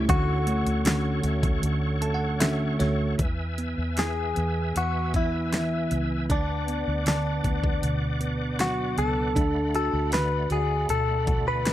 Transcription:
Already playing: A3 E4 C#6
0.08 D2 D3 A3 C#4 F#4 A4 C#5 F#5, kick, closed hi-hat
0.47 A3 C#4 F#4, closed hi-hat
0.66 D2, closed hi-hat
0.85 D3 A3 C#4 F#4, snare, closed hi-hat
1.23 D2 A3 C#4 F#4, closed hi-hat
1.43 kick, closed hi-hat
1.62 D2 D3, closed hi-hat
2.02 A3 A5, closed hi-hat
2.14 F#5
2.40 D3 A3 C#4 F#4 E5, snare, closed hi-hat
2.79 D2 A3 C#4 F#4 C#5, snare, closed hi-hat
3.18 E2 E3 B4 E5 G#5 E6, kick, closed hi-hat
3.58 B3, closed hi-hat
3.78 E2
3.97 E3 G#4, snare, closed hi-hat
4.36 E2 B3, closed hi-hat
4.76 E2 E3 F#4, closed hi-hat
5.14 B3 E4, kick, closed hi-hat
5.52 E3, snare, closed hi-hat
5.91 C#2 B3, closed hi-hat
6.29 D2 D4 D5 F#5 D6, kick, closed hi-hat
6.67 B3, closed hi-hat
6.88 D2
7.06 D3 D4, snare, closed hi-hat
7.43 D2 B3, kick, closed hi-hat
7.64 kick
7.82 D2 B2, closed hi-hat
8.20 B3, closed hi-hat
8.59 F#3 F#4, snare, closed hi-hat
8.98 C#2 B3 A4, closed hi-hat
9.35 D2 A3 D4 B5, kick, closed hi-hat
9.74 F#4 A4, closed hi-hat
9.93 D2
10.12 D3 B4, snare, closed hi-hat
10.50 D2 F#4 G#4, closed hi-hat
10.89 D2 B2 A4, closed hi-hat
11.27 F#4, kick, closed hi-hat
11.48 B4
11.66 A3, snare, closed hi-hat

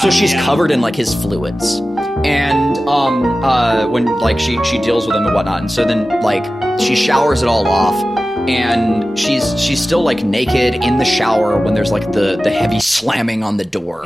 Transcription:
0.01 F2 F3 G4 G5
0.54 F3 G3 G#3 D#4
1.07 A#1
1.60 G#3 A#3 D4 F4 F5
1.97 G4 G5
2.16 D#2
2.51 A4 A5
2.69 G3 D4 D#4 F4
3.06 C5 C6
3.21 A#1 A#4 A#5
3.70 G3 D4 D#4 F4 A4 A5
4.07 A#4 A#5
4.24 D#2
4.57 C#5 C#6
4.74 G3 C#4 D#4 E4
5.10 E5 E6
5.25 A#1 D#5 D#6
5.77 G3 C#4 D#4 E4 D#5
6.10 F4 F5
6.28 G#2 G#3
6.62 F#4 F#5
6.78 G#3 A#3 B3 F#4
7.13 A#4 A#5
7.30 D#2
7.65 G#4 G#5
7.80 G#3 A#3 B3 F#4
8.17 G4 G5
8.36 F2 F3
8.69 F4 F5
8.88 G#3 A#3 D#4 F4 G4
9.23 D#4 D#5
9.39 A#1 D4 D5
9.94 G#3 A#3 B3 D4
10.46 D#2 F#5
10.50 F#4
10.81 G#4 G#5
10.99 F#3 C#4 D#4 F4 F#4 F#5
11.33 F5
11.38 F4
11.50 A#1 C#5
11.54 A#2 C#4
12.07 F#3 C#4 D#4 F4
12.39 D#5
12.45 D#4
12.55 F5
12.60 A#1 A#2 F4

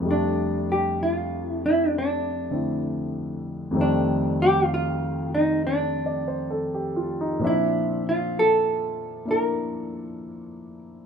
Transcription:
0.00 F2 C3
0.06 G3 A3
0.11 D4
0.72 G4
1.03 F4
1.48 E4
1.66 E4
1.98 D4
2.51 D3 A3 C4 E4
3.71 F2 C3 D#3 G3
3.76 A3 C4
3.81 D4
4.42 G4
4.74 F4
5.35 D#4
5.67 D4
6.06 D5
6.28 C5
6.51 A4
6.74 G4
6.96 F4
7.21 D#4
7.39 A#2 F3 C4
7.44 D4 E4 E5
8.09 F4
8.39 A4
9.25 A#3 D4 E4
9.31 A#4

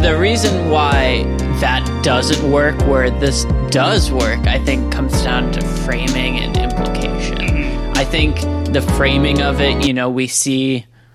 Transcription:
Already playing: F3 G3 A#3 C4 D#4 F4 G4 A4 F5 A#5 D#6
0.00 F2 D#4 D#5 G5
0.22 D5 F5
0.45 A#3 C5 D#5, snare, closed hi-hat
0.69 G4 A#4
0.91 C2 C3 G3 C4 D4 F4 A#4 C5 D6, kick, open hi-hat
1.39 C3, closed hi-hat
1.86 E2 A#3, closed hi-hat
2.08 G3 C4 D4 F4 A#4
2.33 C2 D4, snare, closed hi-hat
2.78 C2 G3 C4 D4 F4 C5 C6, kick, closed hi-hat
3.27 A#3, closed hi-hat
3.50 C3, kick
3.73 D4, closed hi-hat
3.97 C2, kick
4.20 A#3, snare, closed hi-hat
4.44 C2, kick
4.67 D4, open hi-hat
5.13 E1 E3 F#3 B3 D4 E4 F#4 A4 E5 A5 D6, kick, closed hi-hat
5.61 A3, closed hi-hat
5.77 closed hi-hat
5.92 closed hi-hat
6.08 D4, snare, closed hi-hat
6.55 E1 F#4, kick, closed hi-hat
6.70 closed hi-hat
6.77 F#3 B3 D4 E4 A4
6.86 closed hi-hat
7.01 A3, closed hi-hat
7.48 E1 D4, kick, closed hi-hat
7.95 A3, snare, closed hi-hat
8.19 E2, kick
8.42 D4, closed hi-hat, open hi-hat
8.66 closed hi-hat
8.88 C#2 C#3 F#3 B3 C#4 D#4 G#4 D#5 B5 C#6, kick, closed hi-hat
9.36 B3, closed hi-hat
9.58 F#3 B3 C#4 D#4 G#4
9.83 C#4, snare, closed hi-hat

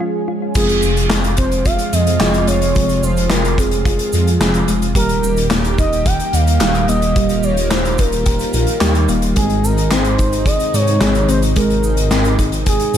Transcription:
Already playing: F3 G#3 C#4 G#4
0.00 F4
0.28 F4
0.55 F1 C3 F3 G#3 C4 F4 G#4, kick, closed hi-hat, crash, cabasa
0.69 closed hi-hat, cabasa
0.83 F1, cabasa
0.97 closed hi-hat, cabasa
1.10 F1 G#3, snare, clap, closed hi-hat, cabasa
1.24 closed hi-hat, cabasa
1.37 F1 C4 C5, kick, closed hi-hat, cabasa
1.52 closed hi-hat, cabasa
1.65 F1 F4 F5, kick, closed hi-hat, cabasa
1.79 closed hi-hat, cabasa
1.93 F2 D#5, closed hi-hat, cabasa
2.07 closed hi-hat, cabasa
2.20 F1 F3 G#3 C4 F4 G#4, snare, clap, closed hi-hat, cabasa
2.34 closed hi-hat, cabasa
2.47 F1 G#3 C#5, closed hi-hat, cabasa
2.62 closed hi-hat, cabasa
2.75 F1 F3 G#3 C4 F4 G#4, kick, closed hi-hat, cabasa
2.89 closed hi-hat, cabasa
3.03 F1 C5, cabasa
3.17 closed hi-hat, cabasa
3.30 F1 G#3 A#4, snare, clap, closed hi-hat, cabasa
3.45 closed hi-hat, cabasa
3.58 F1 C4 G#4, kick, closed hi-hat, cabasa
3.71 closed hi-hat, cabasa
3.85 F1 F4, kick, closed hi-hat, cabasa
3.99 closed hi-hat, cabasa
4.13 F2, closed hi-hat, cabasa
4.27 closed hi-hat, cabasa
4.41 F1 F3 G#3 C4 F4 G#4, snare, clap, closed hi-hat, cabasa
4.54 closed hi-hat, cabasa
4.68 F1 G#3, closed hi-hat, cabasa
4.82 closed hi-hat, cabasa
4.95 D#1 D#3 G3 A#3 D#4 G4 A#4, kick, closed hi-hat, cabasa
5.09 closed hi-hat, cabasa
5.23 D#1, cabasa
5.37 closed hi-hat, cabasa
5.50 D#1 A#3, snare, clap, closed hi-hat, cabasa
5.64 closed hi-hat, cabasa
5.78 D#1 D#4 D#5, kick, closed hi-hat, cabasa
5.93 closed hi-hat, cabasa
6.06 D#1 G4 G5, kick, closed hi-hat, cabasa
6.20 closed hi-hat, cabasa
6.33 D#2 F5, closed hi-hat, cabasa
6.47 closed hi-hat, cabasa
6.60 D#1 G3 A#3 D#4 G4, snare, clap, closed hi-hat, cabasa
6.75 closed hi-hat, cabasa
6.88 D#1 A#3 D#5, closed hi-hat, cabasa
7.02 closed hi-hat, cabasa
7.16 D#1 G3 A#3 D#4 F4 G4, kick, closed hi-hat, cabasa
7.29 closed hi-hat, cabasa
7.43 D#1 C#5, cabasa
7.57 closed hi-hat, cabasa
7.71 D#1 A#3 C5, snare, clap, closed hi-hat, cabasa
7.85 closed hi-hat, cabasa
7.98 D#1 D#4 A#4, kick, closed hi-hat, cabasa
8.12 closed hi-hat, cabasa
8.26 D#1 G4, kick, closed hi-hat, cabasa
8.39 closed hi-hat, cabasa
8.53 A#1, closed hi-hat, cabasa
8.67 closed hi-hat, cabasa
8.81 D#2 G3 A#3 D#4 G4, snare, clap, closed hi-hat, cabasa
8.95 closed hi-hat, cabasa
9.09 D#1 A#3, closed hi-hat, cabasa
9.22 closed hi-hat, cabasa
9.36 G#1 C3 G#3 C4 D#4 G#4, kick, closed hi-hat, cabasa
9.50 closed hi-hat, cabasa
9.64 G#1 A#4, cabasa
9.78 closed hi-hat, cabasa
9.91 G#1 C4 C5, snare, clap, closed hi-hat, cabasa
10.04 closed hi-hat, cabasa
10.18 G#1 D#4, kick, closed hi-hat, cabasa
10.33 closed hi-hat, cabasa
10.46 G#1 G#4 D#5, kick, closed hi-hat, cabasa
10.60 closed hi-hat, cabasa
10.74 G#2 C#5, closed hi-hat, cabasa
10.87 closed hi-hat, cabasa
11.01 G#1 G#3 C4 D#4 G#4, snare, clap, closed hi-hat, cabasa
11.15 closed hi-hat, cabasa
11.28 G#1 C4 C5, closed hi-hat, cabasa
11.42 closed hi-hat, cabasa
11.56 G#1 G#3 C4 D#4 G#4 A#4, kick, closed hi-hat, cabasa
11.70 closed hi-hat, cabasa
11.83 G#1, cabasa
11.97 closed hi-hat, cabasa
12.11 G#1 C4, snare, clap, closed hi-hat, cabasa
12.24 closed hi-hat, cabasa
12.39 G#1 D#4, kick, closed hi-hat, cabasa
12.52 closed hi-hat, cabasa
12.66 G#1 G#4, kick, closed hi-hat, cabasa
12.80 closed hi-hat, cabasa
12.94 G#2, cabasa

